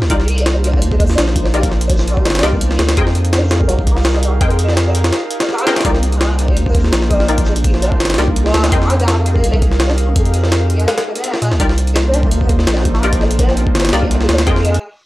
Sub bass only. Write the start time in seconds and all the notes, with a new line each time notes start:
0.02 C2
0.10 C2
0.82 D#2
1.18 A#1
2.25 G1
2.43 C2
2.79 D2
2.97 F2
3.69 C2
4.41 F2
5.85 C2
6.57 D#2
6.92 A#1
8.00 G1
8.18 C2
8.54 D2
8.72 F2
9.44 C2
10.16 F2
11.42 A#2
11.52 C2
11.60 C2
12.31 D#2
12.67 A#1
13.75 G1
13.93 C2
14.29 D2
14.47 F2